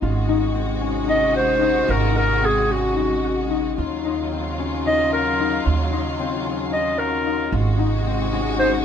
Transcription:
Already playing: harp C#4 D#4
0.02 upright bass G#1, string section C3 G#3 F#4, harp F4
0.29 harp D#4
0.55 harp C4
0.81 harp C#4
1.08 harp D#4, clarinet D#5
1.34 harp F#4, clarinet C5
1.61 harp D#4
1.88 upright bass G#1, harp F4, clarinet A#4
2.15 harp D#4, clarinet A#4
2.42 harp C4, clarinet G#4
2.69 harp C#4, clarinet F#4
2.96 harp D#4
3.24 harp F#4
3.50 harp D#4
3.78 upright bass D#2, string section C#3 F#3 F4, harp F4
4.05 harp D#4
4.32 harp C4
4.59 harp C#4
4.86 harp D#4, clarinet D#5
5.13 harp F#4, clarinet A#4
5.40 harp D#4
5.65 upright bass D#2, harp F4
5.92 harp D#4
6.20 harp C4
6.46 harp C#4
6.73 harp D#4, clarinet D#5
6.99 harp F#4, clarinet A#4
7.26 harp D#4
7.52 upright bass G#1, string section C3 G#3 F#4, harp F4
7.79 harp D#4
8.06 harp C4
8.33 harp C#4
8.59 harp D#4, clarinet C5

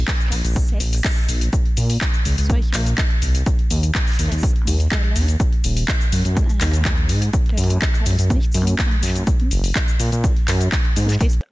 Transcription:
0.08 kick, clap, closed hi-hat, shaker
0.20 closed hi-hat, shaker
0.32 detuned saw bass A#1, open hi-hat, shaker
0.45 detuned saw bass A#1, closed hi-hat, shaker
0.56 kick, closed hi-hat, shaker
0.69 closed hi-hat
0.80 detuned saw bass A#1, open hi-hat, shaker
0.93 closed hi-hat, shaker
1.04 kick, clap, closed hi-hat, shaker
1.17 closed hi-hat
1.29 detuned saw bass A#1, open hi-hat, shaker
1.41 closed hi-hat, shaker
1.53 kick, closed hi-hat, shaker
1.66 closed hi-hat
1.77 detuned saw bass A#2, open hi-hat, shaker
1.90 open hi-hat, shaker
2.01 kick, clap, shaker
2.14 closed hi-hat, shaker
2.25 detuned saw bass C#2, open hi-hat, shaker
2.38 detuned saw bass C#2, closed hi-hat, shaker
2.50 kick, closed hi-hat, shaker
2.62 closed hi-hat
2.74 detuned saw bass A#1, clap, open hi-hat, shaker
2.86 closed hi-hat, shaker
2.98 kick, clap, closed hi-hat, shaker
3.11 closed hi-hat
3.22 detuned saw bass C2, open hi-hat, shaker
3.35 closed hi-hat, shaker
3.46 kick, closed hi-hat, shaker
3.59 closed hi-hat
3.71 detuned saw bass D#2, open hi-hat, shaker
3.83 closed hi-hat, shaker
3.95 kick, clap, closed hi-hat, shaker
4.07 closed hi-hat, shaker
4.19 detuned saw bass D#2, open hi-hat, shaker
4.32 detuned saw bass D#2, closed hi-hat, shaker
4.43 kick, closed hi-hat, shaker
4.56 closed hi-hat
4.67 detuned saw bass D#2, open hi-hat, shaker
4.80 closed hi-hat, shaker
4.92 kick, clap, closed hi-hat, shaker
5.04 closed hi-hat
5.16 detuned saw bass D#2, open hi-hat, shaker
5.28 closed hi-hat, shaker
5.40 kick, closed hi-hat, shaker
5.53 closed hi-hat
5.64 detuned saw bass D#1, open hi-hat, shaker
5.77 open hi-hat, shaker
5.88 kick, clap, closed hi-hat, shaker
6.01 closed hi-hat, shaker
6.12 detuned saw bass F#2, open hi-hat, shaker
6.25 detuned saw bass F#2, closed hi-hat, shaker
6.37 kick, closed hi-hat, shaker
6.49 closed hi-hat, shaker
6.61 detuned saw bass D#2, clap, open hi-hat, shaker
6.73 closed hi-hat, shaker
6.85 kick, clap, closed hi-hat, shaker
6.98 closed hi-hat
7.09 detuned saw bass G#2, open hi-hat, shaker
7.22 closed hi-hat, shaker
7.33 kick, closed hi-hat, shaker
7.46 closed hi-hat
7.58 detuned saw bass F#2, open hi-hat, shaker
7.70 closed hi-hat, shaker
7.82 kick, clap, closed hi-hat, shaker
7.94 closed hi-hat, shaker
8.06 detuned saw bass F#2, open hi-hat, shaker
8.19 detuned saw bass F#2, closed hi-hat, shaker
8.30 kick, closed hi-hat, shaker
8.43 closed hi-hat
8.54 detuned saw bass F#2, open hi-hat, shaker
8.67 closed hi-hat, shaker
8.79 kick, clap, closed hi-hat, shaker
8.91 closed hi-hat
9.03 detuned saw bass F#2, open hi-hat, shaker
9.15 closed hi-hat, shaker
9.27 kick, closed hi-hat, shaker
9.40 closed hi-hat
9.51 detuned saw bass F#1, open hi-hat, shaker
9.64 open hi-hat, shaker
9.75 kick, clap, shaker
9.88 closed hi-hat, shaker
10.00 detuned saw bass A#2, open hi-hat, shaker
10.12 detuned saw bass A#2, closed hi-hat, shaker
10.24 kick, closed hi-hat, shaker
10.36 closed hi-hat
10.48 detuned saw bass F#2, clap, open hi-hat, shaker
10.61 closed hi-hat, shaker
10.72 kick, clap, closed hi-hat, shaker
10.85 closed hi-hat
10.96 detuned saw bass G#2, open hi-hat, shaker
11.09 closed hi-hat, shaker
11.21 kick, closed hi-hat, shaker
11.33 closed hi-hat

